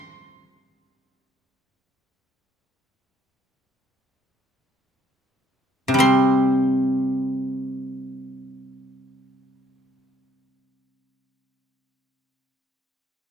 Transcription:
0.00 0.52 F3 medium
0.00 0.20 G4 medium
0.00 0.53 C5 medium
0.00 0.25 G5 medium
0.00 1.22 C6 loud
1.22 1.67 C#6 loud
1.67 2.15 C6 loud
2.15 2.59 C#6 loud
2.59 4.21 C6 loud
5.88 12.51 C3 medium
5.94 12.01 G3 medium
5.98 11.08 C4 medium
5.98 10.65 C6 medium

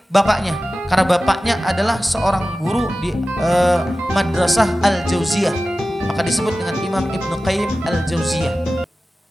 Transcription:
0.25 0.56 F1 medium
0.25 0.44 A#3 medium
0.25 0.37 F5 medium
0.39 low conga medium
0.49 0.68 G#3 medium
0.49 0.61 G4 medium
0.61 0.71 C2 medium
0.61 0.72 F5 medium
0.73 0.92 A#3 medium
0.73 0.85 G#4 medium
0.85 1.05 F1 medium
0.97 1.16 C4 medium
0.97 high conga medium
0.97 low conga medium
1.10 muted clean electric guitar stroke medium
1.21 1.40 C4 medium
1.21 1.33 G4 medium
1.44 1.56 F2 medium
1.44 1.65 G#3 medium
1.44 1.57 G#4 medium
1.57 1.68 G4 medium
1.57 high conga medium
1.68 1.90 F2 medium
1.68 1.89 G#3 medium
1.68 1.80 F5 medium
1.82 1.92 G#4 medium
1.94 2.13 A#3 medium
1.94 low conga medium
2.07 2.16 F1 medium
2.17 2.29 G1 medium
2.17 2.36 B3 medium
2.17 2.29 B4 medium
2.30 2.50 G1 medium
2.30 low conga medium
2.40 2.60 A3 medium
2.40 2.53 D5 medium
2.65 2.84 B3 medium
2.65 2.78 G4 medium
2.77 2.87 G1 medium
2.77 2.89 D5 medium
2.89 3.01 B4 medium
2.89 muted nylon-string guitar stroke medium
2.89 low conga medium
3.02 3.12 G1 medium
3.13 3.34 C2 loud
3.13 3.33 C4 medium
3.27 3.37 C5 medium
3.36 3.57 C2 medium
3.36 3.56 A#3 medium
3.36 3.49 G4 medium
3.51 3.61 E5 medium
3.51 high conga medium
3.60 4.01 E2 medium
3.60 3.81 A#3 medium
3.74 3.85 G4 medium
3.85 4.05 C4 medium
3.85 low conga medium
3.99 4.09 C5 medium
4.09 4.20 F2 medium
4.09 4.46 G4 medium
4.09 4.22 G5 medium
4.09 muted nylon-string guitar stroke medium
4.09 low conga medium
4.09 shekere medium
4.21 4.51 E2 medium
4.21 high conga medium
4.34 4.53 G#3 medium
4.34 4.46 G#4 medium
4.34 shekere medium
4.47 4.80 F4 medium
4.47 4.57 G5 medium
4.47 high conga medium
4.56 4.68 F2 medium
4.56 4.77 A#3 medium
4.56 4.69 F5 medium
4.56 low conga medium
4.56 shekere medium
4.68 4.98 E2 medium
4.81 5.01 C4 medium
4.81 5.06 G#4 medium
4.81 low conga medium
4.81 shekere medium
4.95 5.05 F5 medium
5.04 5.25 F2 medium
5.04 5.25 C4 medium
5.04 5.17 G#4 medium
5.04 5.13 G#4 medium
5.04 shekere medium
5.14 5.20 G4 medium
5.19 5.43 G#4 medium
5.19 high conga medium
5.28 5.79 G#2 medium
5.28 5.48 G#3 medium
5.28 5.42 F5 medium
5.28 shekere medium
5.43 5.76 F4 medium
5.43 5.53 G#4 medium
5.53 5.72 G#3 medium
5.53 5.65 G5 medium
5.53 shekere medium
5.66 5.77 F5 medium
5.79 5.97 A#3 medium
5.79 6.36 G4 medium
5.79 low conga medium
5.79 shekere medium
5.89 5.99 F3 medium
6.00 6.21 G2 medium
6.00 6.21 B3 medium
6.00 6.13 D5 medium
6.00 low conga medium
6.00 shekere medium
6.17 high conga medium
6.24 6.51 B2 medium
6.24 6.45 A3 medium
6.24 6.37 G5 medium
6.24 shekere medium
6.37 6.75 A4 medium
6.37 6.48 D5 medium
6.37 high conga medium
6.48 6.90 G2 medium
6.48 6.68 B3 medium
6.48 6.60 B4 medium
6.48 shekere medium
6.52 low conga medium
6.62 6.72 G5 medium
6.72 6.92 C#4 medium
6.72 6.84 D5 medium
6.72 shekere medium
6.76 7.21 G4 medium
6.76 low conga medium
6.96 7.29 C2 medium
6.96 7.15 C4 medium
6.96 shekere medium
7.10 7.20 E5 medium
7.10 high conga medium
7.21 7.40 A#3 medium
7.21 7.33 C5 medium
7.21 shekere medium
7.25 7.69 G4 medium
7.34 7.63 C2 medium
7.43 7.63 A#3 medium
7.43 shekere medium
7.58 7.69 C5 medium
7.67 7.80 E2 medium
7.67 7.87 C4 medium
7.67 shekere medium
7.72 low conga medium
7.82 7.92 E5 medium
7.82 high conga medium
7.92 8.05 F2 medium
7.92 8.11 A#3 medium
7.92 8.05 G5 medium
7.92 low conga medium
7.92 shekere medium
8.07 8.36 E2 medium
8.07 high conga medium
8.16 8.36 G#3 medium
8.16 8.29 G#4 medium
8.16 shekere medium
8.21 8.65 C5 medium
8.30 8.40 G#5 medium
8.30 high conga medium
8.40 8.53 F2 medium
8.40 8.59 A#3 medium
8.40 8.53 F5 medium
8.40 low conga medium
8.40 shekere medium
8.55 8.84 E2 medium
8.66 8.84 C4 medium
8.66 8.84 C5 medium
8.66 low conga medium
8.66 shekere medium
8.78 8.84 F5 medium

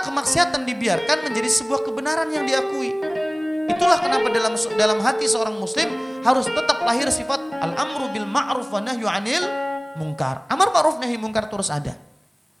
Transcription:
0.00 0.27 A#4 medium
0.26 0.96 C4 medium
0.95 1.20 A#4 loud
1.23 1.29 A#4 medium
1.30 1.96 A4 medium
2.36 2.99 G4 medium
3.02 3.09 D#4 medium
3.10 3.15 F4 medium
3.15 3.71 D#4 medium
3.68 3.75 F4 loud
3.76 3.80 F#4 medium
3.81 4.01 F4 loud
4.02 4.70 A#4 medium
4.70 5.35 A4 medium
5.77 5.88 A#3 medium
5.77 5.80 C4 medium
5.90 6.47 C4 medium
6.46 6.78 A#4 loud
6.81 6.86 F4 medium
6.99 7.51 D#4 medium
7.52 7.70 C#4 medium
7.71 7.89 C4 medium
7.89 9.04 C#4 medium
9.42 9.76 C#4 medium

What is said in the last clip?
kemaksiatan dibiarkan menjadi sebuah kebenaran yang diakui. Itulah kenapa dalam dalam hati seorang muslim harus tetap lahir sifat al-amru bil ma'ruf wa nahyu anil mungkar. Amar ma'ruf nahi mungkar terus ada.